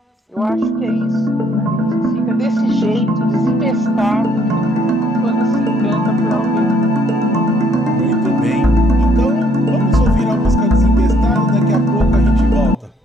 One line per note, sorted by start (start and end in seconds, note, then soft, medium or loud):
0.36 12.75 C#3 medium
0.36 0.41 A3 medium
0.49 0.61 E4 medium
0.62 12.75 F#3 medium
0.62 0.70 B3 loud
0.68 12.75 B3 medium
0.75 0.83 B3 medium
0.88 0.96 A3 medium
1.01 1.09 A3 medium
1.09 12.75 A5 medium
1.14 1.26 A3 medium
1.27 1.39 C#4 medium
1.34 12.75 E4 medium
1.40 1.48 A4 medium
1.53 1.58 G#3 medium
1.66 1.74 E3 loud
1.79 1.83 A3 medium
1.92 2.03 E4 medium
2.04 2.12 B3 medium
2.17 2.25 B3 medium
2.30 2.38 A3 medium
2.43 2.51 A3 medium
2.56 2.68 A3 medium
2.69 2.81 C#4 medium
2.82 2.90 A4 medium
2.95 3.00 G#3 medium
3.08 3.16 E3 medium
3.21 3.26 A3 medium
3.34 3.46 E4 medium
3.47 3.55 B3 loud
3.60 3.68 B3 medium
3.73 3.81 A3 medium
3.86 3.94 A3 medium
3.99 4.10 A3 medium
4.11 4.23 C#4 medium
4.24 4.32 A4 medium
4.37 4.42 G#3 medium
4.50 4.58 E3 loud
4.63 4.68 A3 medium
4.76 4.88 E4 medium
4.89 4.97 B3 loud
5.02 5.10 B3 medium
5.15 5.23 A3 medium
5.28 5.36 A3 medium
5.41 5.53 A3 medium
5.54 5.66 C#4 medium
5.67 5.75 A4 medium
5.80 5.84 G#3 medium
5.92 6.00 E3 loud
6.05 6.10 A3 medium
6.18 6.30 E4 medium
6.31 6.39 B3 loud
6.44 6.52 B3 medium
6.57 6.65 A3 medium
6.70 6.78 A3 medium
6.83 6.95 A3 medium
6.96 7.08 C#4 medium
7.09 7.17 A4 medium
7.22 7.26 G#3 medium
7.35 7.43 E3 loud
7.48 7.52 A3 medium
7.61 7.73 E4 medium
7.73 7.81 B3 loud
7.86 7.98 D#4 medium
7.99 8.07 E4 medium
8.12 8.17 A3 medium
8.25 8.33 C#4 loud
8.38 8.43 C#4 medium
8.51 8.59 B3 medium
8.64 9.24 A1 loud
8.64 8.69 A3 medium
8.77 8.89 E4 medium
8.90 8.98 B3 loud
9.03 9.11 B3 medium
9.16 9.24 A3 medium
9.29 9.37 A3 medium
9.42 9.54 A3 medium
9.54 9.66 C#4 medium
9.67 9.75 A4 medium
9.80 9.85 G#3 medium
9.93 10.03 A1 medium
9.93 10.01 E3 loud
10.06 10.16 E1 loud
10.06 10.11 A3 medium
10.19 10.31 E4 medium
10.32 10.40 B3 loud
10.45 10.55 E1 medium
10.45 10.53 B3 medium
10.58 10.66 A3 medium
10.71 11.30 A1 loud
10.71 10.79 A3 medium
10.84 10.96 A3 medium
10.97 11.09 C#4 medium
11.10 11.18 A4 medium
11.23 11.27 G#3 medium
11.36 11.44 E3 loud
11.49 11.53 A3 medium
11.61 11.73 E4 medium
11.74 11.82 B3 loud
11.87 11.95 B3 medium
12.00 12.10 E1 medium
12.00 12.08 A3 medium
12.13 12.53 A1 medium
12.13 12.21 A3 medium
12.26 12.38 A3 medium
12.39 12.51 C#4 medium
12.52 12.71 E1 medium
12.52 12.60 A4 medium
12.65 12.70 G#3 medium